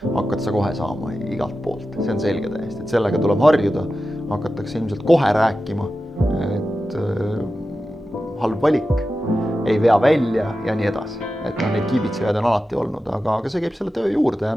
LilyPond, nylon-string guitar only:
\new Staff \with { instrumentName = "Nylon-string guitar" } { \time 4/4 \key c \major \tempo 4 = 78 c4 g16 a16 g4 <g a e'>8 a8 e'8 | d4 f'8 c'4 <c' f' a'>8 f'8 a'8 | g4 f'8 d'4 <d' f' b'>8 f'8 b'8 | a4 f'8 e'4 <e' f' c''>8 g8 b'8 | }